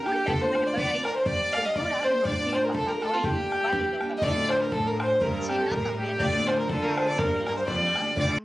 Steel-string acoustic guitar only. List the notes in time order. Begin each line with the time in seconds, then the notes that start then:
0.06 G3 A#3 D4 G4
0.26 D2 A2 D3 A3 D4 F4
0.75 D3 A3 D4 F4
1.04 D3 A3 D4 F4
1.25 G3 A#3 D4 G4
1.74 G3 A#3 D4 G4
2.03 G3 A#3 D4 G4
2.24 D2 A2 D3 A3 D4 F4
2.73 D3 A3 D4 F4
3.00 D3 A3 D4 F4
3.23 G3 A#3 D4 G4
3.72 G3 A#3 D4 G4
4.01 G3 A#3 D4 G4
4.22 D2 A2 D3 A3 D4 F4
4.72 D3 A3 D4 F4
5.20 G3 A#3 D4 G4
5.70 G3 D4 G4
6.19 D2 A2 D3 A3 D4 F4
6.70 D3 A3 D4 F4
7.19 G3 A#3 D4 G4
7.67 G3 A#3 D4 G4
7.96 G3 A#3 D4 G4
8.16 D2 A2 D3 A3 D4 F4